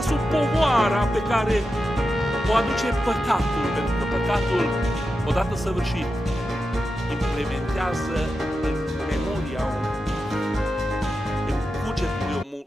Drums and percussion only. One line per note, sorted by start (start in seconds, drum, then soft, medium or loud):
0.06 kick loud
0.06 ride medium
0.06 shaker medium
0.19 shaker medium
0.31 floor tom medium
0.42 shaker medium
0.54 kick loud
0.54 snare loud
0.54 ride medium
0.54 shaker medium
0.66 ride soft
0.66 shaker medium
0.77 ride medium
0.77 shaker medium
0.90 shaker soft
1.02 kick loud
1.02 ride medium
1.02 shaker medium
1.13 shaker medium
1.26 ride medium
1.37 shaker medium
1.48 kick loud
1.48 snare loud
1.48 ride medium
1.48 shaker medium
1.61 shaker medium
1.73 snare soft
1.73 floor tom medium
1.73 ride medium
1.73 shaker medium
1.84 shaker medium
1.96 kick loud
1.96 ride medium
1.96 shaker medium
2.08 shaker medium
2.21 floor tom medium
2.21 ride medium
2.33 shaker soft
2.44 kick loud
2.44 snare loud
2.44 ride medium
2.44 shaker medium
2.56 ride soft
2.56 shaker medium
2.68 floor tom medium
2.68 ride medium
2.68 shaker soft
2.81 shaker medium
2.92 kick loud
2.92 shaker medium
3.03 shaker medium
3.17 ride medium
3.27 ride soft
3.27 shaker medium
3.39 kick loud
3.39 snare loud
3.39 ride medium
3.39 shaker medium
3.52 shaker medium
3.63 snare soft
3.63 floor tom medium
3.63 ride medium
3.63 shaker medium
3.74 shaker medium
3.87 kick loud
3.87 ride medium
3.87 shaker medium
4.00 shaker medium
4.11 floor tom medium
4.11 ride medium
4.24 shaker medium
4.34 kick loud
4.34 snare loud
4.34 ride medium
4.34 shaker medium
4.47 shaker medium
4.58 floor tom medium
4.58 ride medium
4.58 shaker medium
4.72 shaker medium
4.83 kick loud
4.83 snare medium
4.83 shaker medium
4.94 snare medium
4.94 shaker medium
5.19 high tom medium
5.19 shaker medium
5.30 kick loud
5.30 mid tom medium
5.30 shaker medium
5.43 shaker medium
5.54 floor tom loud
5.54 shaker medium
5.66 floor tom medium
5.66 shaker medium
5.78 kick loud
5.78 crash medium
5.78 shaker medium
5.90 shaker soft
6.02 closed hi-hat medium
6.02 floor tom medium
6.14 shaker soft
6.25 kick loud
6.25 snare medium
6.25 closed hi-hat medium
6.25 shaker medium
6.38 shaker soft
6.49 closed hi-hat medium
6.49 shaker soft
6.61 shaker soft
6.73 kick loud
6.73 closed hi-hat medium
6.73 shaker medium
6.85 shaker medium
6.97 closed hi-hat medium
6.97 shaker soft
7.09 shaker soft
7.20 kick loud
7.20 snare loud
7.20 closed hi-hat medium
7.20 shaker medium
7.33 shaker soft
7.44 closed hi-hat medium
7.44 floor tom medium
7.44 shaker medium
7.56 shaker soft
7.68 kick medium
7.68 closed hi-hat medium
7.68 shaker medium
7.80 shaker soft
7.93 closed hi-hat medium
7.93 floor tom medium
8.03 closed hi-hat soft
8.03 shaker soft
8.15 kick medium
8.15 snare medium
8.15 closed hi-hat medium
8.15 shaker medium
8.28 shaker medium
8.39 closed hi-hat medium
8.39 shaker soft
8.52 shaker soft
8.63 kick medium
8.63 closed hi-hat medium
8.63 shaker medium
8.75 shaker medium
8.87 closed hi-hat medium
8.87 shaker soft
8.99 shaker soft
9.10 kick loud
9.10 snare medium
9.10 closed hi-hat medium
9.10 shaker medium
9.23 shaker soft
9.35 closed hi-hat medium
9.35 floor tom medium
9.35 shaker soft
9.46 shaker soft
9.59 kick loud
9.59 closed hi-hat medium
9.59 shaker medium
9.70 shaker soft
9.83 closed hi-hat medium
9.83 floor tom medium
9.94 shaker soft
10.06 kick medium
10.06 snare medium
10.06 closed hi-hat medium
10.06 shaker medium
10.18 shaker soft
10.29 closed hi-hat medium
10.29 shaker soft
10.42 closed hi-hat medium
10.42 shaker soft
10.54 kick loud
10.54 closed hi-hat medium
10.54 shaker medium
10.66 shaker medium
10.78 closed hi-hat medium
10.78 shaker soft
10.90 shaker soft
11.02 kick loud
11.02 snare medium
11.02 closed hi-hat medium
11.02 shaker medium
11.14 shaker medium
11.25 closed hi-hat medium
11.25 floor tom medium
11.25 shaker soft
11.36 shaker soft
11.49 kick medium
11.49 closed hi-hat medium
11.49 shaker medium
11.61 shaker soft
11.73 closed hi-hat medium
11.73 floor tom medium
11.85 shaker soft
11.97 kick loud
11.97 snare loud
11.97 closed hi-hat medium
11.97 shaker medium
12.09 shaker medium
12.20 closed hi-hat medium
12.20 floor tom medium
12.20 shaker soft
12.33 closed hi-hat medium
12.33 shaker soft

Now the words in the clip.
sub povoara pe care o aduce păcatul, pentru că păcatul, odată săvârșit, implementează în memoria omului, în cugetul